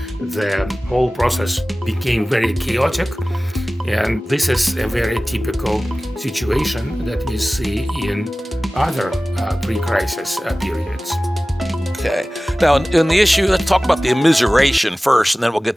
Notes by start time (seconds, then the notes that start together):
0.08 G#1, closed hi-hat
0.21 B3
0.33 E4, closed hi-hat
0.41 closed hi-hat
0.46 E4
0.50 closed hi-hat
0.52 closed hi-hat
0.58 B1 E4, kick
0.70 E5, snare, high woodblock
0.83 C#2, kick
0.95 G#1 E5
1.08 E5
1.20 F2, kick, closed hi-hat
1.32 C4
1.45 F4
1.57 F2 C5, kick, closed hi-hat
1.69 G#4, snare
1.82 F4, high woodblock
2.07 C2 F4, closed hi-hat
2.19 F4
2.31 closed hi-hat
2.44 F2 C4, high woodblock
2.56 F4, kick, closed hi-hat
2.69 C5, snare
2.81 G#4, closed hi-hat
2.93 C2 F4
3.06 closed hi-hat
3.18 F2 F4, high woodblock
3.26 high woodblock
3.31 F4
3.35 high woodblock
3.55 F2 C4, kick, closed hi-hat
3.68 F4, snare
3.80 C5, high woodblock
3.92 G#4
4.05 C2 F4, closed hi-hat
4.30 F4, closed hi-hat
4.42 F2 F4
4.55 kick, closed hi-hat, high woodblock
4.67 C4, snare
4.79 F4, kick, closed hi-hat
4.88 kick
4.92 C2 C5
4.96 kick
5.04 G#4, closed hi-hat
5.17 C#2 E4, kick, high woodblock
5.41 E4
5.54 C#2 E4, kick, closed hi-hat
5.66 snare
5.69 snare
5.72 snare
5.75 B3, snare
5.79 snare
5.82 snare
5.85 snare
5.88 E4, snare, high woodblock
6.03 G#1 B4, closed hi-hat
6.16 G#4
6.28 E4, closed hi-hat
6.41 C#2
6.53 E4, kick, high woodblock
6.56 closed hi-hat, high woodblock
6.59 high woodblock
6.62 E4, snare, high woodblock
6.78 closed hi-hat
6.90 G#1 B3
7.03 E4
7.15 C#2 B4, kick
7.27 G#4, closed hi-hat, high woodblock
7.40 E4
7.52 C#2, kick, closed hi-hat
7.64 E4, snare
7.77 E4, closed hi-hat
7.89 high woodblock
7.95 high woodblock
8.02 G#1 B3, closed hi-hat, high woodblock
8.08 high woodblock
8.14 E4
8.26 B4, closed hi-hat
8.33 closed hi-hat
8.39 B4, closed hi-hat
8.45 closed hi-hat
8.51 B1 E4, closed hi-hat
8.64 E4, snare, high woodblock
8.76 C#2 E5, closed hi-hat
8.80 closed hi-hat
8.84 closed hi-hat
8.88 E4, closed hi-hat
8.93 closed hi-hat
8.97 closed hi-hat
9.01 closed hi-hat
9.12 F2 F4 D5, kick, closed hi-hat
9.26 closed hi-hat
9.37 C4 F5, closed hi-hat
9.50 F2 F4, kick, closed hi-hat
9.63 C5, snare, closed hi-hat
9.75 G#4, closed hi-hat, high woodblock
9.79 high woodblock
9.84 G#5, high woodblock
9.88 F4, closed hi-hat, high woodblock
9.92 high woodblock
9.96 high woodblock
10.00 C2, closed hi-hat, cabasa
10.12 F4, closed hi-hat
10.19 closed hi-hat
10.25 F4
10.37 closed hi-hat, high woodblock
10.50 D2 C4, kick, closed hi-hat
10.61 F4 A#5, snare, closed hi-hat
10.74 F2 C5, closed hi-hat
10.87 C2 G#4
10.99 F4, closed hi-hat
11.10 F2 G#5, closed hi-hat, high woodblock
11.24 F4, closed hi-hat, cabasa
11.36 F4, closed hi-hat
11.49 F2, kick, closed hi-hat
11.60 C4 E5, snare, closed hi-hat
11.65 snare
11.69 snare
11.73 F4, closed hi-hat, high woodblock
11.78 closed hi-hat
11.82 closed hi-hat
11.86 C5, closed hi-hat
11.94 closed hi-hat
11.98 C2 G#4, closed hi-hat, cabasa
12.09 F4 D5
12.23 closed hi-hat
12.35 F4, closed hi-hat
12.48 D2 F4, kick, closed hi-hat, high woodblock
12.59 E5, snare, closed hi-hat
12.73 F2 C4, kick
12.85 C2 F4, closed hi-hat
12.98 C5, closed hi-hat
13.08 C#2 G#4 D#5, kick, closed hi-hat, high woodblock
13.22 E4
13.33 E5, closed hi-hat
13.47 C#2 E4, kick, closed hi-hat
13.60 E4, snare, closed hi-hat
13.66 closed hi-hat
13.83 B3 F#5, closed hi-hat, high woodblock
13.97 G#1 E4, cabasa
14.08 B4 G#5, closed hi-hat
14.21 G#4, closed hi-hat
14.32 E4 E5, closed hi-hat
14.46 B1, kick, closed hi-hat, high woodblock
14.59 E4, snare, closed hi-hat
14.71 C#2 E4, closed hi-hat
14.74 closed hi-hat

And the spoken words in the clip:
the whole process became very chaotic. And this is a very typical situation that we see in other uh, pre-crisis uh, periods. Okay. Now, in, in, the issue, let's talk about the immiseration first, and then we'll get